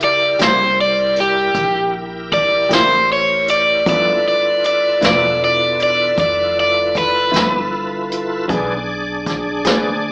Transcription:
Already playing: C#2 E4 G4 A#4
0.00 D5, closed hi-hat
0.39 C2 C#3 A#3 E4 G4, snare, closed hi-hat
0.44 C5
0.81 D5
1.16 closed hi-hat
1.20 G4
1.55 A#1, kick, closed hi-hat
2.32 D5, kick, closed hi-hat
2.69 A1 C#3 A#3 E4 G4, snare, closed hi-hat
2.74 C5
3.12 C#5
3.48 D5, closed hi-hat
3.86 G1 G2 F3 B3 E4 F4 A4 B4 D5, kick, closed hi-hat
4.28 D5
4.64 D5, closed hi-hat
5.01 E1 G2 F3 B3 E4, snare, closed hi-hat
5.06 D5
5.44 D5
5.80 D5, closed hi-hat
6.18 F1 D5, kick, closed hi-hat
6.60 D5
6.95 B4, kick, closed hi-hat
7.32 G1 G2 F3 B3 E4, closed hi-hat
7.36 snare
8.12 closed hi-hat
8.48 B1 E3 B3 D4 G#4 D5, kick, closed hi-hat
9.26 kick, snare, closed hi-hat
9.64 D2 E3 B3 D4 G#4, snare, closed hi-hat

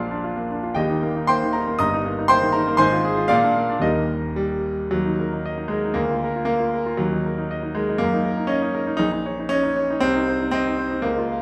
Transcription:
Already playing: A#1 A#2 D4 F4 D5 F5
0.11 D4
0.24 F4
0.37 A#3
0.51 D4
0.63 F4
0.75 D#1 D#2 G4 D#5 G5
0.90 D#4
1.03 A#3
1.16 D#4
1.27 A#3 C5 G5 C6
1.43 D#3
1.53 D#4 A#4 A#5
1.67 A#3
1.79 G1 G2 D#5 A#5 D#6
1.94 D#4
2.05 A#3
2.19 D#4
2.28 A#3 C5 G5 C6
2.42 D#3
2.52 D#4 A#4 A#5
2.67 A#3
2.77 G#1 G#2 C5 G#5 C6
2.92 F4
3.05 G#4
3.18 F4
3.28 A#2 F4 D5 F5
3.44 D4
3.56 A#3
3.69 D4
3.79 D#1 D#2 G3 A#3 D#4 A#4 D#5
4.36 G3
4.91 D#2 F#3
5.05 D#4
5.20 A#4
5.33 D#4
5.46 D#5
5.58 D#4
5.68 G#3 A#4
5.85 D#4
5.94 D2 A#3
6.10 F4
6.24 A#4
6.36 F4
6.45 A#3 F5
6.60 F4
6.74 A#4
6.86 F4
6.97 D#2 F#3
7.12 D#4
7.26 A#4
7.38 D#4
7.51 D#5
7.63 D#4
7.75 G#3 A#4
7.89 D#4
7.98 F#2 A#3
8.14 D#4
8.25 A#4
8.37 D#4
8.47 C#4 D#5
8.62 D#4
8.75 A#4
8.87 D#4
8.97 A#1 D#4
9.12 D#4
9.26 C#5
9.40 D#4
9.49 C#4 D#5
9.63 D#4
9.76 C#5
9.90 D#4
10.00 C2 C4
10.15 D#4
10.28 C5
10.40 D#4
10.51 C4 D#5
10.67 D#4
10.79 C5
10.91 D#4
11.02 C#2 A#3
11.18 F4
11.32 F5

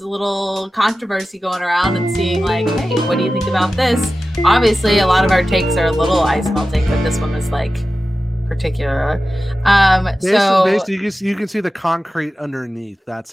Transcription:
0.56 closed hi-hat
0.88 closed hi-hat
1.20 closed hi-hat
1.52 closed hi-hat
1.82 A#2 F3 A3 D4 F4, kick, ride
2.15 F2, kick, hi-hat pedal, ride
2.34 G4, ride
2.46 A2 A4, kick, ride
2.65 F3 A3 D4, snare
2.78 A#2, kick, hi-hat pedal, ride
2.91 B4
2.97 C5, snare, ride
3.10 C3 G3 A#3 D#4
3.41 G2, kick, hi-hat pedal, ride
3.60 snare
3.72 F2, kick, ride
3.92 D#3 A3 C4
4.03 D#2, kick, hi-hat pedal, ride
4.22 ride
4.34 D2 F4, kick, ride
4.66 C2, kick, hi-hat pedal, ride
4.85 F3 A3 D4, ride
4.89 G4
4.97 A#1 A4, kick, ride
5.17 F3 A3 D4
5.29 A1, kick, hi-hat pedal, ride
5.51 A#4
5.60 A#1 F3 D4, kick, ride
5.92 C2, hi-hat pedal
6.03 snare
6.13 snare
6.24 D2, snare
6.35 mid tom
6.42 D2, mid tom
6.55 C2, snare, hi-hat pedal
6.75 kick, crash
6.86 A#1 F3 A3 D4, kick, crash
7.07 cymbal swell

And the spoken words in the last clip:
a little controversy going around and seeing like, hey, what do you think about this? Obviously, a lot of our takes are a little ice melting, but this one was like particular. Um, Basically, so basically, you can see, you can see the concrete underneath. That's